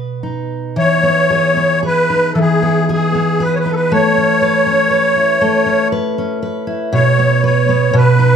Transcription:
Already playing: steel-string acoustic guitar B2 B3 F#4 B4
0.23 steel-string acoustic guitar D#4
0.76 steel-string acoustic guitar E3, accordion C#5
1.03 steel-string acoustic guitar B3
1.30 steel-string acoustic guitar G#4
1.57 steel-string acoustic guitar B3
1.83 steel-string acoustic guitar G#4, accordion B4
2.10 steel-string acoustic guitar D#4
2.33 steel-string acoustic guitar E3, accordion A4
2.41 accordion G#4
2.62 steel-string acoustic guitar B3
2.89 steel-string acoustic guitar G#4, accordion G#4
3.15 steel-string acoustic guitar B3
3.40 steel-string acoustic guitar G#4, accordion B4
3.55 accordion C#5
3.59 accordion B4
3.65 steel-string acoustic guitar D#4
3.71 accordion A4
3.75 accordion B4
3.92 steel-string acoustic guitar A3, accordion C#5
4.17 steel-string acoustic guitar C#4
4.42 steel-string acoustic guitar B4
4.66 steel-string acoustic guitar C#4
4.90 steel-string acoustic guitar B4
5.16 steel-string acoustic guitar E4
5.41 steel-string acoustic guitar A3
5.66 steel-string acoustic guitar C#4
5.92 steel-string acoustic guitar B4
6.18 steel-string acoustic guitar C#4
6.42 steel-string acoustic guitar B4
6.67 steel-string acoustic guitar E4
6.93 steel-string acoustic guitar B2, accordion C#5
7.19 steel-string acoustic guitar B3
7.44 steel-string acoustic guitar B4, accordion C#5
7.69 steel-string acoustic guitar B3
7.93 steel-string acoustic guitar B2, accordion B4
8.19 steel-string acoustic guitar D#4

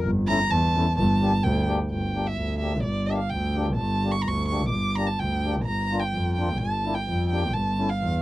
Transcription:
Already playing: accordion A#4
0.04 double bass G1
0.28 accordion A3 C#4 E4, violin A#5
0.50 double bass E2, violin A5
0.75 accordion A3 C#4 E4
0.97 double bass G1, violin A5
1.21 accordion A#3 D4 G4
1.44 double bass D2, violin G5
1.67 accordion A#3 D4 G4
1.91 double bass G1, violin G5
2.15 accordion A#3 D4 G4
2.27 violin E5
2.37 double bass D2
2.59 accordion A#3 D4 G4, violin E5
2.83 double bass G1, violin D5
3.06 accordion A#3 D4 G4, violin E5
3.18 violin F5
3.30 double bass D2, violin G5
3.56 accordion A#3 D4 G4
3.76 double bass G1, violin A5
4.03 accordion A#3 D4 G4
4.12 violin C#6
4.22 double bass D2, violin A#5
4.28 violin C#6
4.48 accordion A#3 D4 G4, violin C#6
4.69 double bass G1, violin D6
4.96 accordion A#3 D4 G4, violin A#5
5.07 violin A5
5.19 double bass D2, violin G5
5.45 accordion A#3 D4 G4
5.65 double bass G1, violin A#5
5.91 accordion A#3 D4 F4
6.00 violin G5
6.14 double bass F2
6.36 accordion A#3 D4 F4, violin G5
6.58 double bass G1, violin A5
6.85 accordion A#3 D4 E4
6.94 violin G5
7.08 double bass F2
7.30 accordion A#3 D4 G4, violin G5
7.53 double bass G1, violin A5
7.77 accordion A3 C#4 E4
7.89 violin F5
8.01 double bass E2

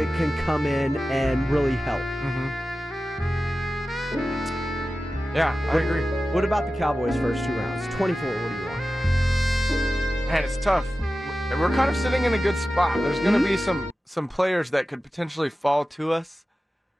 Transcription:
Already playing: upright bass D#2, grand piano A#3 D4 D#4 F4 G4 C5, muted trumpet A4
0.91 grand piano D4 F4
0.95 muted trumpet G4
1.22 upright bass A#1, muted trumpet F4
2.91 muted trumpet G4
3.18 upright bass F1, muted trumpet G#4
3.88 muted trumpet B4
4.12 grand piano A3 C#4
4.16 grand piano D#4 F4, muted trumpet A4
5.13 upright bass C#2, muted trumpet G#4
5.64 grand piano A4
5.81 grand piano D#4 F4 G#4
5.87 grand piano B4
6.12 grand piano C#5
6.34 grand piano D#5
6.58 grand piano F5
6.83 grand piano G#5
7.04 grand piano A#3 C4 C#4, muted trumpet E4
7.08 upright bass A#1, grand piano G#4 F5
7.12 muted trumpet F4
7.81 muted trumpet F#4
8.11 muted trumpet G#4
8.67 muted trumpet A#4
8.73 upright bass B1
8.79 muted trumpet C5
9.04 upright bass F1
9.69 grand piano C#4 D#4 G#4 A#4
10.99 upright bass D2, muted trumpet G4
11.66 grand piano G#3 C4 D4 F4 G#4, muted trumpet A#4
12.69 muted trumpet A#4
12.94 upright bass G1, grand piano G3 B3 D#4 F4 A#4

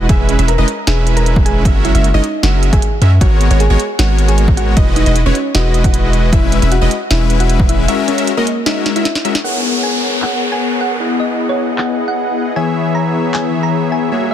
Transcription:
0.09 808-style bass E1, analog polysynth G#3 C#4 E4 B4 E5, synth pluck G#4 E5 G#5, kick, closed hi-hat
0.29 closed hi-hat
0.39 808-style bass E1, analog polysynth G#3 C#4 E4 B4 E5, synth pluck E5, closed hi-hat
0.48 synth pluck A#4 A#5, closed hi-hat
0.58 808-style bass E1, analog polysynth G#3 C#4 E4 B4 D#5, synth pluck D#5
0.68 closed hi-hat
0.87 808-style bass E1, analog polysynth G#3 C#4 E4 B4 E5, synth pluck G#4 E5 G#5, snare, closed hi-hat
1.07 closed hi-hat
1.17 synth pluck A#4 A#5, closed hi-hat
1.26 closed hi-hat
1.36 kick
1.46 synth pluck G#4 G#5, closed hi-hat
1.65 808-style bass F#1, analog polysynth G#3 C#4 F#4 A#4 E5, synth pluck E5, kick, closed hi-hat
1.85 synth pluck E4 E5, closed hi-hat
1.95 808-style bass F#1, analog polysynth G#3 C#4 F#4 A#4 E5, synth pluck E5, closed hi-hat
2.04 closed hi-hat
2.14 808-style bass F#1, analog polysynth G#3 C#4 F#4 A#4 D#5, synth pluck D#4 D#5
2.24 closed hi-hat
2.43 808-style bass F#1, analog polysynth G#3 C#4 F#4 A#4 E5, synth pluck F#4 E5 F#5, snare, closed hi-hat
2.63 closed hi-hat
2.73 808-style bass F#1, analog polysynth G#3 C#4 F#4 A#4 E5, synth pluck G#4 E5 G#5, kick, closed hi-hat
2.82 closed hi-hat
3.02 808-style bass F#2, analog polysynth G#3 C#4 F#4 A#4 E5, synth pluck E5, closed hi-hat
3.21 808-style bass G#1, analog polysynth G#3 B3 F#4 A#4 C#5, synth pluck F#4 C#5 F#5, kick, closed hi-hat
3.41 closed hi-hat
3.51 808-style bass G#1, analog polysynth G#3 B3 F#4 A#4 C#5, synth pluck C#5, closed hi-hat
3.60 synth pluck G#4 G#5, closed hi-hat
3.70 808-style bass G#1, analog polysynth G#3 B3 F#4 A#4 C#5, synth pluck C#5
3.80 closed hi-hat
3.99 808-style bass G#1, analog polysynth G#3 B3 F#4 A#4 C#5, synth pluck F#4 C#5 F#5, snare, closed hi-hat
4.18 closed hi-hat
4.28 synth pluck G#4 G#5, closed hi-hat
4.38 closed hi-hat
4.48 kick
4.57 synth pluck F#4 F#5, closed hi-hat
4.77 808-style bass E1, analog polysynth G#3 E4 F#4 B4 D#5, synth pluck D#5, kick, closed hi-hat
4.96 synth pluck D#4 D#5, closed hi-hat
5.06 808-style bass E1, analog polysynth G#3 E4 F#4 B4 D#5, synth pluck D#5, closed hi-hat
5.16 closed hi-hat
5.26 808-style bass E1, analog polysynth G#3 E4 F#4 B4 C#5, synth pluck C#4 C#5
5.35 closed hi-hat
5.55 808-style bass E1, analog polysynth G#3 E4 F#4 B4 D#5, synth pluck F#4 D#5 F#5, snare, closed hi-hat
5.74 closed hi-hat
5.84 synth pluck F#4 F#5, kick, closed hi-hat
5.94 closed hi-hat
6.13 closed hi-hat
6.32 808-style bass E1, analog polysynth G#3 C#4 E4 B4 E5, synth pluck E4 E5, kick, closed hi-hat
6.52 closed hi-hat
6.62 808-style bass E1, analog polysynth G#3 C#4 E4 B4 E5, synth pluck E5, closed hi-hat
6.72 synth pluck F#4 F#5, closed hi-hat
6.81 808-style bass E1, analog polysynth G#3 C#4 E4 B4 D#5, synth pluck D#5
6.91 closed hi-hat
7.10 808-style bass E1, analog polysynth G#3 C#4 E4 B4 E5, synth pluck E4 E5, snare, closed hi-hat
7.30 closed hi-hat
7.40 synth pluck F#4 F#5, closed hi-hat
7.50 closed hi-hat
7.60 kick
7.69 synth pluck E4 E5, closed hi-hat
7.88 analog polysynth G#3 C#4 F#4 A#4 E5, synth pluck E5, closed hi-hat
8.08 synth pluck C#4 C#5, closed hi-hat
8.18 analog polysynth G#3 C#4 F#4 A#4 E5, synth pluck E5, closed hi-hat
8.27 closed hi-hat
8.37 analog polysynth G#3 C#4 F#4 A#4 D#5, synth pluck A#3 A#4 D#5
8.47 closed hi-hat
8.66 analog polysynth G#3 C#4 F#4 A#4 E5, synth pluck D#4 D#5 E5, snare, closed hi-hat
8.86 snare, closed hi-hat
8.96 analog polysynth G#3 C#4 F#4 A#4 E5, synth pluck E4 E5, closed hi-hat
9.05 snare, closed hi-hat
9.15 snare
9.25 analog polysynth G#3 C#4 F#4 A#4 E5, synth pluck E5, closed hi-hat
9.35 snare
9.44 analog polysynth B3 G#4 A#4 C#5 F#5, synth pluck F#5, downlifter
9.83 synth pluck G#5
10.22 synth pluck F#5, clap
10.52 synth pluck G#5
10.81 synth pluck F#5
11.00 analog polysynth B3 E4 G#4 D#5 F#5
11.20 synth pluck D#5
11.49 synth pluck C#5
11.78 synth pluck F#5, clap
12.08 synth pluck F#5
12.56 analog polysynth E3 B3 E4 G#4 C#5 E5, synth pluck G#5, riser
12.95 synth pluck A#5
13.34 synth pluck G#5, clap
13.63 synth pluck A#5
13.92 synth pluck G#5
14.12 analog polysynth A#3 F#4 G#4 C#5 E5

